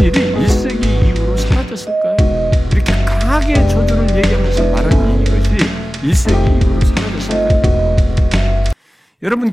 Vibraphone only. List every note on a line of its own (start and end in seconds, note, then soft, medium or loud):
0.00 1.46 B4 medium
1.87 2.50 D#5 loud
2.88 3.58 E5 loud
3.57 4.20 D5 loud
4.26 4.80 B4 medium
4.80 5.43 A4 medium
7.32 7.95 D#5 loud
8.36 8.73 E5 loud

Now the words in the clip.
일이 1세기 이후로 사라졌을까요? 이렇게 강하게 저주를 얘기하면서 말한 이것이 1세기 이후로 사라졌을까요? 여러분